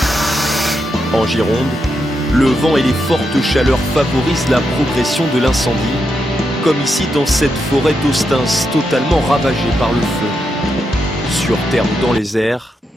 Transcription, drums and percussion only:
0.02 kick loud
0.02 closed hi-hat loud
0.33 closed hi-hat medium
0.64 closed hi-hat medium
0.94 snare loud
0.94 closed hi-hat medium
1.23 closed hi-hat medium
1.54 closed hi-hat medium
1.84 kick loud
2.00 high tom medium
2.30 kick medium
2.46 snare medium
2.76 snare medium
2.91 mid tom medium
3.21 snare medium
3.36 snare loud
3.51 floor tom medium
3.66 kick loud
3.66 crash loud
3.98 ride medium
4.27 ride medium
4.57 snare loud
4.57 ride loud
4.88 ride medium
5.18 ride medium
5.47 kick loud
5.47 ride loud
5.78 ride medium
6.08 ride medium
6.39 snare loud
6.39 ride loud
6.69 ride medium
6.99 ride medium
7.29 kick loud
7.29 crash loud
7.59 ride medium
7.89 ride medium
8.20 snare loud
8.20 ride loud
8.51 ride medium
8.80 ride medium
9.11 kick loud
9.11 ride loud
9.42 ride medium
9.72 kick medium
9.72 ride medium
10.02 snare loud
10.02 ride loud
10.34 ride medium
10.64 snare medium
10.78 snare loud
10.93 kick loud
10.93 crash loud
10.93 splash medium
11.24 ride medium
11.54 ride medium
11.84 snare loud
11.84 ride loud
12.15 ride medium

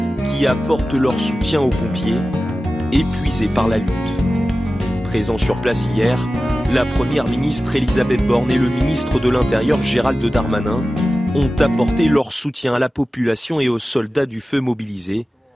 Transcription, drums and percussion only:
0.03 shaker soft
0.18 shaker medium
0.34 shaker medium
0.49 shaker medium
0.64 cross-stick soft
0.64 shaker medium
0.79 kick medium
0.95 shaker medium
1.10 cross-stick medium
1.10 shaker medium
1.26 shaker soft
1.41 kick medium
1.56 shaker medium
1.71 kick medium
1.71 snare medium
2.03 high tom medium
2.33 mid tom medium
2.49 mid tom medium
2.64 floor tom medium
2.80 floor tom medium
2.95 kick loud
2.95 crash loud
3.11 shaker medium
3.26 kick loud
3.26 shaker medium
3.42 shaker medium
3.57 snare medium
3.57 shaker medium
3.73 shaker medium
3.88 kick medium
3.88 shaker soft
4.03 shaker soft
4.19 kick medium
4.19 shaker medium
4.35 shaker medium
4.49 kick loud
4.49 shaker medium
4.66 shaker soft
4.80 snare loud
4.80 shaker medium
4.96 shaker soft
5.27 shaker medium
5.42 kick loud
5.42 shaker medium
5.57 shaker medium
5.88 shaker medium
6.03 snare medium
6.03 shaker medium
6.19 shaker medium
6.34 shaker soft
6.50 kick medium
6.50 shaker soft
6.65 kick medium
6.65 shaker medium
6.81 shaker medium
6.96 kick loud
6.96 shaker soft
7.12 shaker soft
7.26 snare loud
7.26 shaker medium
7.42 shaker soft
7.73 shaker medium
7.88 kick loud
7.88 shaker medium
8.03 shaker medium
8.19 kick medium
8.35 shaker soft
8.50 snare medium
8.50 shaker medium
8.66 shaker soft
8.80 kick medium
8.80 shaker soft
8.96 shaker soft
9.11 kick medium
9.11 shaker medium
9.27 shaker medium
9.41 kick loud
9.41 shaker soft
9.58 shaker soft
9.72 snare loud
9.72 shaker medium
9.89 shaker soft
10.04 shaker medium
10.20 shaker medium
10.35 kick loud
10.35 shaker medium
10.50 shaker medium
10.82 shaker soft
10.96 snare loud
10.96 shaker medium
11.12 shaker medium
11.42 kick medium
11.42 shaker soft
11.58 kick medium
11.58 shaker medium
11.73 shaker medium
11.88 kick loud
12.04 shaker soft

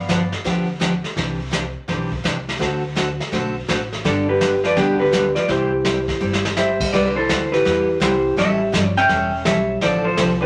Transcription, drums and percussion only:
0.09 kick soft
0.09 snare medium
0.09 hi-hat pedal medium
0.32 snare soft
0.45 brush sweep soft
0.45 kick soft
0.45 snare soft
0.81 kick soft
0.81 snare medium
0.81 hi-hat pedal medium
1.04 snare soft
1.17 brush sweep soft
1.17 kick soft
1.17 snare soft
1.53 kick soft
1.53 snare medium
1.53 hi-hat pedal medium
1.89 brush sweep soft
1.89 kick soft
1.89 snare soft
2.12 kick soft
2.25 kick soft
2.25 snare medium
2.25 hi-hat pedal medium
2.49 snare soft
2.61 brush sweep medium
2.61 kick soft
2.61 snare soft
2.96 kick soft
2.96 snare medium
2.96 hi-hat pedal medium
3.20 snare soft
3.33 brush sweep medium
3.33 kick soft
3.33 snare soft
3.69 kick soft
3.69 snare medium
3.69 hi-hat pedal medium
3.93 snare soft
4.05 brush sweep soft
4.05 kick soft
4.05 snare soft
4.41 kick soft
4.41 snare medium
4.41 hi-hat pedal medium
4.64 snare soft
4.76 brush sweep soft
4.76 kick soft
4.76 snare soft
5.13 kick soft
5.13 snare medium
5.13 hi-hat pedal medium
5.36 snare soft
5.49 brush sweep soft
5.49 kick soft
5.49 snare soft
5.85 kick soft
5.85 snare medium
5.85 hi-hat pedal medium
6.08 kick medium
6.08 snare soft
6.33 snare medium
6.45 snare medium
6.57 snare medium
6.57 hi-hat pedal medium
6.80 kick medium
6.80 crash medium
6.93 brush sweep soft
6.93 kick soft
6.93 snare soft
7.29 kick soft
7.29 snare medium
7.29 hi-hat pedal medium
7.53 snare soft
7.65 brush sweep medium
7.65 kick soft
7.65 snare soft
8.01 kick soft
8.01 snare medium
8.01 hi-hat pedal medium
8.38 brush sweep soft
8.38 kick soft
8.38 snare medium
8.73 kick soft
8.73 snare medium
8.73 hi-hat pedal medium
8.97 snare soft
9.09 brush sweep soft
9.09 kick soft
9.09 snare medium
9.45 kick soft
9.45 snare medium
9.45 hi-hat pedal medium
9.81 brush sweep medium
9.81 kick soft
9.81 snare medium
10.17 kick soft
10.17 snare medium
10.17 hi-hat pedal medium

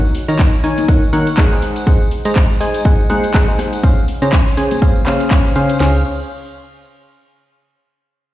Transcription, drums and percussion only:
0.05 tambourine soft
0.15 open hi-hat loud
0.28 closed hi-hat medium
0.28 tambourine medium
0.39 kick loud
0.39 clap loud
0.39 closed hi-hat medium
0.39 tambourine medium
0.54 tambourine soft
0.64 open hi-hat loud
0.78 closed hi-hat medium
0.78 tambourine medium
0.78 high conga medium
0.88 kick loud
0.88 closed hi-hat medium
0.88 tambourine medium
1.02 tambourine soft
1.13 open hi-hat loud
1.13 high conga medium
1.27 closed hi-hat medium
1.27 tambourine medium
1.37 kick loud
1.37 clap loud
1.37 open hi-hat medium
1.37 tambourine medium
1.51 tambourine soft
1.62 open hi-hat loud
1.76 closed hi-hat medium
1.76 tambourine medium
1.87 kick loud
1.87 closed hi-hat medium
1.87 tambourine medium
2.00 tambourine soft
2.11 open hi-hat loud
2.25 closed hi-hat medium
2.25 tambourine medium
2.36 kick loud
2.36 clap loud
2.36 closed hi-hat medium
2.36 tambourine medium
2.50 tambourine soft
2.61 open hi-hat loud
2.74 closed hi-hat medium
2.74 tambourine medium
2.85 kick loud
2.85 closed hi-hat medium
2.85 tambourine medium
3.00 tambourine soft
3.10 open hi-hat loud
3.10 high conga medium
3.23 closed hi-hat medium
3.23 tambourine medium
3.34 kick loud
3.34 clap loud
3.34 closed hi-hat medium
3.34 tambourine medium
3.49 tambourine soft
3.59 cross-stick medium
3.59 open hi-hat loud
3.59 high conga medium
3.73 closed hi-hat medium
3.73 tambourine medium
3.83 kick loud
3.83 closed hi-hat medium
3.83 tambourine medium
3.97 tambourine soft
4.08 open hi-hat loud
4.22 closed hi-hat medium
4.22 tambourine medium
4.33 kick loud
4.33 clap loud
4.33 closed hi-hat medium
4.33 tambourine medium
4.45 tambourine soft
4.57 open hi-hat loud
4.71 closed hi-hat medium
4.71 tambourine medium
4.71 high conga medium
4.82 kick loud
4.82 closed hi-hat medium
4.82 tambourine medium
4.96 tambourine soft
5.06 cross-stick medium
5.06 clap medium
5.06 open hi-hat loud
5.06 high conga medium
5.20 closed hi-hat medium
5.20 tambourine medium
5.31 kick loud
5.31 clap loud
5.31 open hi-hat medium
5.31 tambourine medium
5.45 tambourine soft
5.56 open hi-hat loud
5.70 closed hi-hat medium
5.70 tambourine medium
5.80 snare loud
5.80 crash medium

